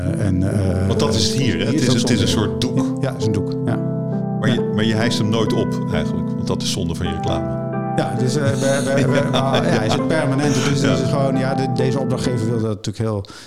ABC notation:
X:1
M:4/4
L:1/8
Q:1/4=133
K:C
V:1 name="Harp"
[E,E]2 [G,G]2 [A,A]2 [B,B]2 | [B,B]2 [A,A]2 [Cc]2 [A,A]2 | [E,E]2 [G,G]2 [A,A]2 [B,B]2 | [B,B]2 [A,A]4- [A,A] [G,G] |
[E,E]2 [G,G]2 [A,A]2 [B,B]2 | [B,B]2 [A,A]2 [Cc]2 [A,A]2 | [E,E]2 [G,G]2 [A,A]2 [B,B]2 |]
V:2 name="Tine electric piano" clef=bass
[C,E,A,]8 | [C,E,A,]6 [C,E,A,]2 | [C,E,G,]8 | [C,E,G,]8 |
[C,E,A,]8 | [C,E,A,]6 [C,E,A,]2 | [C,E,G,]8 |]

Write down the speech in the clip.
en, Want dat is het hier. Hè? Hier het, is, het is een soort doek. Ja, het is een doek. Ja. Maar, ja. je, maar je hijst hem nooit op eigenlijk. Want dat is zonde van je reclame. Ja, dus uh, we, we, we, ja, is het permanent. Dus, ja. dus gewoon, ja, de, deze opdrachtgever wil dat natuurlijk heel